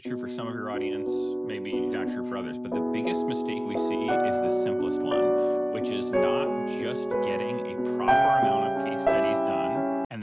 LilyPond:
<<
  \new Staff \with { instrumentName = "Grand piano" } { \time 6/8 \key e \dorian \tempo 4. = 60 r2. | r2. | <d'' fis''>4. <fis' d''>4. | <gis' cis''>4. b'4 r8 |
<e'' g''>4. <g' e''>4. | }
  \new Staff \with { instrumentName = "Grand piano" } { \time 6/8 \key e \dorian b,4 <b d' fis'>8 <b d' fis'>4 <b d' fis'>8 | b,4 <b e' gis'>8 <b e' gis'>4 <b e' gis'>8 | b,8 fis8 d'8 fis4 b,8 | b,8 gis8 b,8 gis4 b,8 |
cis8 g8 cis'8 e'4 cis'8 | }
>>